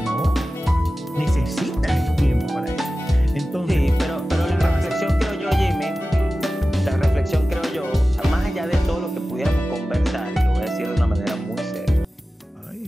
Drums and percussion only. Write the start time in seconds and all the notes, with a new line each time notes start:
0.06 closed hi-hat, tambourine
0.24 kick, closed hi-hat
0.36 snare, clap, closed hi-hat, tambourine
0.66 kick, closed hi-hat, tambourine
0.85 closed hi-hat
0.97 closed hi-hat, tambourine
1.27 kick, closed hi-hat
1.46 closed hi-hat
1.57 snare, clap, closed hi-hat, tambourine
1.88 snare, open hi-hat, tambourine
2.06 closed hi-hat
2.18 kick, closed hi-hat, tambourine
2.48 closed hi-hat, tambourine
2.67 closed hi-hat
2.78 snare, clap, closed hi-hat, tambourine
3.09 kick, closed hi-hat, tambourine
3.28 closed hi-hat
3.39 closed hi-hat, tambourine
3.70 kick, closed hi-hat
3.88 kick, closed hi-hat
4.00 snare, clap, closed hi-hat, tambourine
4.30 snare, open hi-hat, tambourine
4.49 closed hi-hat
4.60 kick, closed hi-hat, tambourine
4.91 closed hi-hat, tambourine
5.09 kick, closed hi-hat
5.21 snare, clap, closed hi-hat, tambourine
5.52 kick, closed hi-hat, tambourine
5.71 closed hi-hat
5.82 closed hi-hat, tambourine
6.12 kick, closed hi-hat
6.31 closed hi-hat
6.43 snare, clap, closed hi-hat, tambourine
6.73 snare, open hi-hat, tambourine
6.91 closed hi-hat
7.03 kick, closed hi-hat, tambourine
7.33 kick, closed hi-hat, tambourine
7.52 closed hi-hat
7.63 snare, clap, closed hi-hat, tambourine
7.94 kick, open hi-hat, tambourine
8.13 closed hi-hat
8.24 kick, snare, crash
8.73 kick, snare, crash
9.45 kick, closed hi-hat
9.76 closed hi-hat
9.94 kick, closed hi-hat
10.06 snare, clap, closed hi-hat
10.36 kick, closed hi-hat
10.55 closed hi-hat
10.67 closed hi-hat
10.97 kick, closed hi-hat
11.15 closed hi-hat
11.27 snare, clap, closed hi-hat
11.57 snare, closed hi-hat
11.76 closed hi-hat
11.88 kick, closed hi-hat